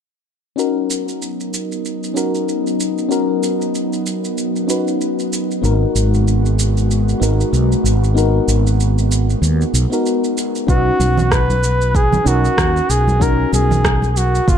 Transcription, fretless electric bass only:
5.64 G#1
5.95 G#1
7.21 G#1
7.53 B1
7.84 G#1
8.48 G#1
9.42 D#2
9.74 B1
10.68 B1
10.99 B1
12.26 B1
12.58 D#2
12.89 B1
13.53 B1
14.48 F#1

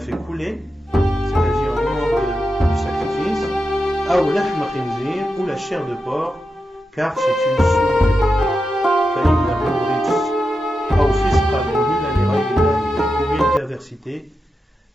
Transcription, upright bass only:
Already playing: D2
0.95 G1
2.62 D2
7.60 G1
8.01 G1
9.25 A#1
10.91 G1
11.33 D2
12.15 G2
12.58 D2

